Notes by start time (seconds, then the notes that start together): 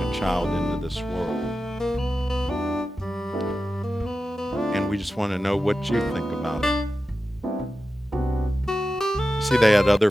Already playing: E3 A3 B3 D4 G4
0.06 G1
0.22 E1 B3
0.40 F#1 F#3 A3 C4 E4 G#4
0.44 D4
0.91 A1
0.96 A3
1.26 A3 B3 C4 D#4 F#4, muted upright bass stroke
1.42 B1
1.80 A#3
1.94 C2 B3
2.30 B3
2.46 E2 G3 B3 D4 E4 F#4
2.80 muted upright bass stroke
2.97 F#2 G3
3.33 G3 B3 D4 E4 A4
3.48 G2
3.84 A#3
4.00 E2
4.06 B3
4.38 B3
4.51 D2 A3 C4 D4 E4 F4
4.57 D4
5.02 F2
5.10 G3
5.53 C#2
5.89 G#3 B3 C#4 D#4 F4
5.93 A#3
6.05 D#2
6.11 B3
6.45 B3
6.57 C2
6.63 D4
7.09 A1
7.43 G3 B3 C4 D4 E4, muted upright bass stroke
7.59 B1
8.12 C2 G3 B3 C4 D4 F#4
8.64 D2
8.68 F#4
8.97 G4, muted upright bass stroke
9.14 C#2
9.18 A4
9.51 B4
9.66 C2
9.71 C5